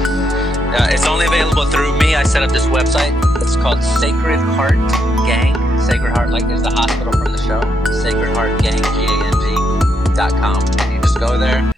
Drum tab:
HH |x---x---x---xxxxx---x---x-------|x---x---x---xxxxx---x---x-------|--------------------------------|x---x---x---xxxxx---x---x-------|
CP |----------------x---------------|----------------x---------------|----------------x---------------|----------------x---------------|
SD |----------------------r---------|----------------------r-----r---|--------------------------r-----|----------------------r-----r---|
BD |------------o-----------o-------|o---o---------------o-----------|------------o-----------o-------|o---o---------------o-----------|

HH |x---x---x---xxxxx---x---x-------|x---x---x---xxxxx---x---x-------|
CP |----------------x---------------|----------------x---------------|
SD |----------------------r---------|----------------------r-----r---|
BD |------------o-----------o-------|o---o---------------o-----------|